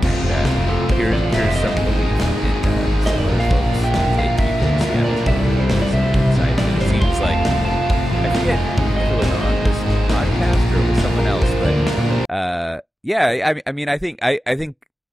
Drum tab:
CC |x---------------|----------------|----------------|----------------|
HH |----o---o---o---|o---o---o---o---|o---o---o---o---|o---o---o---o---|
SD |----o-------o--o|----o-------o--o|----o-----o-o--o|----o-------o-o-|
FT |----------------|----------------|----------------|---------------o|
BD |o-------o-------|o-------o-------|o-------o-------|o-------o-------|

CC |----------------|----------------|----------------|
HH |o---o---o---o---|o---o---o---o---|o---o---o---o---|
SD |----o-------o---|----o-----o-o--o|----o-------o---|
FT |----------------|----------------|----------------|
BD |o-------o-------|o-------o-------|o-------o-------|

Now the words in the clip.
and uh, here's here's some belief in uh, some other folks, these eight people in Seattle who are going to do something exciting. And it seems like I forget if it was on this podcast or with someone else, but uh, yeah, I, I mean, I think I, I think